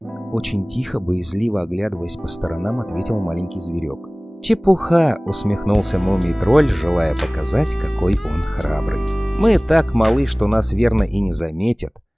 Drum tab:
CC |------|------|x-----|------|
HH |------|------|-xxxxx|xxxxxx|
CP |------|------|---x--|---x--|
BD |------|------|o-o--o|--o--o|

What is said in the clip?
Очень тихо, боязливо оглядываясь по сторонам, ответил маленький зверек. «Чепуха!»— усмехнулся мумий-тролль, желая показать, какой он храбрый. «Мы так малы, что нас верно и не заметят.